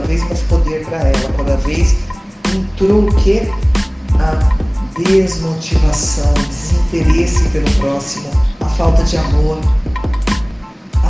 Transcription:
0.04 kick loud
0.22 tambourine medium
0.22 low woodblock medium
0.32 kick medium
0.67 low woodblock soft
1.29 kick medium
1.39 low woodblock medium
1.47 kick loud
1.65 tambourine medium
1.65 low woodblock medium
1.74 kick loud
1.92 tambourine soft
2.10 low woodblock soft
2.19 tambourine medium
2.46 low woodblock soft
2.72 tambourine medium
2.90 kick loud
3.08 tambourine medium
3.08 low woodblock medium
3.17 kick medium
3.35 tambourine soft
3.43 kick medium
3.53 low woodblock soft
4.15 kick medium
4.33 kick loud
4.51 tambourine medium
4.51 low woodblock medium
4.60 kick loud
4.78 tambourine soft
4.96 low woodblock soft
5.04 tambourine medium
5.32 low woodblock soft
5.58 tambourine medium
5.76 kick loud
5.94 tambourine medium
5.94 low woodblock medium
6.03 kick medium
6.39 low woodblock soft
7.01 kick medium
7.10 low woodblock medium
7.18 kick loud
7.36 tambourine medium
7.36 low woodblock medium
7.46 kick medium
7.63 tambourine soft
7.66 tambourine soft
7.68 tambourine soft
7.70 tambourine soft
7.72 tambourine soft
7.74 tambourine soft
7.77 tambourine soft
7.79 tambourine soft
7.79 low woodblock medium
7.90 tambourine medium
8.17 low woodblock soft
8.43 tambourine soft
8.46 tambourine soft
8.48 tambourine soft
8.50 tambourine medium
8.61 kick loud
8.79 tambourine medium
8.88 kick medium
9.06 tambourine soft
9.15 kick medium
9.24 low woodblock medium
9.68 tambourine soft
9.86 kick medium
9.96 tambourine soft
9.96 low woodblock medium
10.04 kick loud
10.14 tambourine soft
10.14 low woodblock medium
10.22 closed hi-hat medium
10.31 kick medium
10.31 low woodblock medium

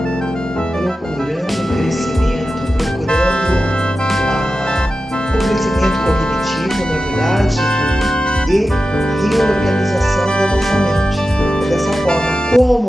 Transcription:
0.00 0.53 C2 medium
0.00 0.53 C3 medium
0.00 0.52 F3 medium
0.00 0.53 A3 medium
0.00 0.54 C4 medium
0.00 0.54 A4 medium
0.05 0.20 A5 medium
0.21 0.34 G5 medium
0.35 0.58 F5 medium
0.56 0.76 E2 medium
0.56 0.76 E3 medium
0.56 0.76 G#3 medium
0.56 0.76 B3 medium
0.56 0.76 G#4 medium
0.56 0.73 E5 medium
0.73 0.87 D5 medium
0.89 0.95 E5 medium
1.01 1.21 B1 medium
1.01 1.21 B2 soft
1.01 1.21 E3 soft
1.01 1.21 G#3 soft
1.01 1.21 B3 soft
1.01 1.21 G#4 soft
1.01 1.17 F5 medium
1.19 1.32 E5 medium
1.37 1.40 E5 medium
1.43 1.66 A3 soft
1.43 1.49 D5 medium
1.47 1.67 A1 soft
1.47 1.67 A2 soft
1.47 1.66 E3 soft
1.47 1.67 C4 soft
1.47 1.67 G4 soft
1.47 2.82 E5 medium
1.68 2.79 E1 medium
1.68 2.79 E2 medium
1.68 2.78 E3 medium
1.68 2.79 A3 medium
1.68 2.79 C4 medium
1.68 2.80 G4 medium
2.85 3.04 A1 medium
2.85 3.04 A2 medium
2.85 3.04 E3 soft
2.85 3.04 A3 soft
2.85 3.04 C4 soft
2.85 3.05 G4 medium
2.85 2.95 G5 medium
3.08 3.95 C5 medium
3.08 3.95 E5 medium
3.08 3.72 A5 loud
3.30 3.49 C2 soft
3.30 3.50 C3 soft
3.30 3.48 E3 soft
3.30 3.49 G3 soft
3.30 3.50 C4 soft
3.30 3.50 G4 soft
3.50 4.17 G1 medium
3.50 4.17 G2 medium
3.50 4.16 E3 medium
3.50 4.17 G3 medium
3.50 4.17 C4 medium
3.50 4.18 G4 medium
3.98 4.85 C5 medium
3.98 4.85 E5 medium
3.98 4.41 G5 medium
4.18 5.06 C2 medium
4.18 5.07 C3 medium
4.18 5.05 E3 medium
4.18 5.06 G3 medium
4.18 5.07 C4 medium
4.18 5.07 G4 medium
4.66 4.90 A5 medium
4.90 5.13 G5 medium
5.11 5.29 C2 soft
5.11 5.30 C3 medium
5.11 5.30 E3 soft
5.11 5.30 A3 soft
5.11 5.30 C4 soft
5.11 5.30 A4 soft
5.11 5.79 A4 medium
5.11 5.79 C5 medium
5.11 5.54 E5 medium
5.32 5.97 C2 medium
5.32 5.98 C3 medium
5.32 5.97 E3 medium
5.32 5.98 A3 medium
5.32 5.98 C4 medium
5.32 5.98 A4 medium
5.81 6.66 A4 medium
5.81 6.66 C5 medium
5.81 6.44 E5 medium
6.00 6.87 C2 medium
6.00 6.87 C3 medium
6.00 6.86 E3 medium
6.00 6.87 A3 medium
6.00 6.87 C4 medium
6.00 6.88 A4 medium
6.47 6.57 A5 medium
6.69 7.54 F#5 medium
6.69 7.32 B5 medium
6.91 7.10 D2 medium
6.91 7.10 D3 soft
6.91 7.11 A3 soft
6.91 7.10 C4 soft
6.91 7.11 F#4 medium
7.11 7.77 A1 medium
7.11 7.77 A2 medium
7.11 7.76 D3 medium
7.11 7.77 A3 medium
7.11 7.77 C4 medium
7.11 7.78 F#4 medium
7.56 8.43 C5 medium
7.56 8.43 F#5 medium
7.56 7.99 A5 loud
7.79 8.66 D2 medium
7.79 8.66 D3 medium
7.79 8.65 A3 medium
7.79 8.66 C4 medium
7.83 8.67 F#4 medium
8.26 8.47 B5 loud
8.49 8.59 A5 medium
8.70 8.89 G1 medium
8.70 8.89 G2 medium
8.70 8.89 D3 soft
8.70 8.89 G3 soft
8.70 8.89 B3 soft
8.70 8.89 G4 medium
8.70 9.37 B4 medium
8.70 9.38 D5 medium
8.70 9.13 G5 medium
8.92 9.57 D2 medium
8.92 9.57 D3 medium
8.92 9.57 G3 medium
8.92 9.57 B3 medium
8.92 9.58 G4 medium
9.38 10.25 B4 medium
9.38 10.25 D5 medium
9.38 10.02 G5 medium
9.58 10.46 G1 medium
9.58 10.46 G2 medium
9.58 10.45 D3 medium
9.58 10.46 G3 medium
9.58 10.46 B3 medium
9.58 10.47 G4 medium
10.03 10.14 A5 medium
10.25 11.14 D5 medium
10.25 11.14 G5 medium
10.25 10.91 B5 loud
10.50 10.70 D2 medium
10.50 10.70 D3 medium
10.50 10.69 G3 soft
10.50 10.70 B3 soft
10.50 10.70 G4 medium
10.71 11.38 G1 medium
10.71 11.38 G2 medium
10.71 11.36 D3 medium
10.71 11.37 G3 medium
10.71 11.38 B3 medium
10.71 11.38 G4 medium
11.17 12.04 D5 medium
11.17 11.60 A5 medium
11.37 12.26 D2 medium
11.37 11.39 D3 medium
11.37 12.26 D3 medium
11.37 12.26 G3 medium
11.37 12.26 B3 medium
11.42 12.27 G4 medium
11.86 12.09 B5 medium
12.08 12.56 F5 medium
12.08 12.56 A5 medium
12.08 12.56 D6 loud
12.29 12.49 D2 medium
12.29 12.49 D3 medium
12.29 12.49 A3 soft
12.29 12.49 C4 soft
12.29 12.49 F4 medium
12.51 12.56 A1 medium
12.51 12.56 A2 medium
12.51 12.56 D3 medium
12.51 12.56 A3 medium
12.51 12.56 C4 medium

